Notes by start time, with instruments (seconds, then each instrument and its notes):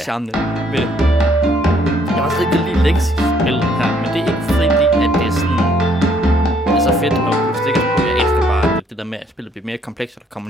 0.34 upright bass A1, nylon-string guitar E3 A3 C4 E4, high bongo, high conga, high timbale
0.56 cuban tres E4, high bongo, high conga
0.77 nylon-string guitar E3 A3 C4 E4, high bongo, high conga, high timbale
0.99 upright bass D2, nylon-string guitar A3 C4 E4, cuban tres D5, high bongo, high conga, high timbale
1.20 muted nylon-string guitar stroke, high bongo, high conga, high timbale
1.42 nylon-string guitar A3 D4 F4, cuban tres F4, high bongo, high conga
1.64 upright bass F2, nylon-string guitar D3 A3 D4 F4, high bongo, low bongo, high conga, high timbale, low timbale
1.86 cuban tres C5, high conga, high timbale
2.07 nylon-string guitar C3 F3 A3 C4 F4, cuban tres F4, high bongo, high conga
2.30 cuban tres A4, high conga, high timbale
2.52 nylon-string guitar F3 A3 C4 F4, high bongo, high conga, high timbale
2.74 upright bass D2, nylon-string guitar F3 A3 C4 F4, cuban tres A4, high bongo, high conga, high timbale
2.95 muted nylon-string guitar stroke, high bongo, high conga
3.17 nylon-string guitar A3 D4 F4, cuban tres F4, high bongo, high conga, high timbale
3.39 upright bass A1, nylon-string guitar D3 A3 D4 F4, high bongo, low bongo, high conga, low timbale
3.62 cuban tres C4, high bongo, high conga, high timbale
3.83 nylon-string guitar E3 A3 C4 E4, high bongo, high conga, high timbale
4.05 cuban tres E4, high bongo, high conga
4.27 nylon-string guitar E3 A3 C4 E4, high bongo, high conga, high timbale
4.48 upright bass D2, nylon-string guitar A3 C4 E4, cuban tres D5, high bongo, high conga, high timbale
4.70 muted nylon-string guitar stroke, high bongo, high conga, high timbale
4.92 nylon-string guitar A3 D4 F4, cuban tres F4, high bongo, high conga
5.14 upright bass F2, nylon-string guitar D3 A3 D4 F4, high bongo, low bongo, high conga, high timbale
5.36 cuban tres C5, high conga, high timbale
5.58 nylon-string guitar C3 F3 A3 C4 F4, cuban tres F4, high bongo, high conga
5.80 cuban tres A4, high conga, high timbale
6.01 nylon-string guitar F3 A3 C4 F4, high bongo, high conga, high timbale
6.23 upright bass D2, nylon-string guitar F3 A3 C4 F4, cuban tres A4, high bongo, high conga, high timbale
6.44 muted nylon-string guitar stroke, high bongo, high conga
6.66 nylon-string guitar A3 D4 F4, cuban tres F4, high bongo, high conga, high timbale
6.88 upright bass A1, nylon-string guitar D3 A3 D4 F4, high bongo, low bongo, high conga, high timbale
7.11 cuban tres C4, high bongo, high conga, low timbale
7.32 muted trumpet A4, high bongo, high conga, high timbale, maracas
7.53 cuban tres A4, muted trumpet B4, high bongo, high conga, maracas
7.75 cuban tres C4, high bongo, high conga, high timbale, maracas
7.97 upright bass D2, cuban tres F#4, high bongo, high conga, high timbale, maracas
8.19 muted trumpet A4, high bongo, high conga, high timbale, maracas
8.41 muted trumpet F#4, cuban tres A4, high bongo, high conga, maracas
8.62 upright bass G1, muted trumpet E4, high bongo, low bongo, high conga, high timbale, maracas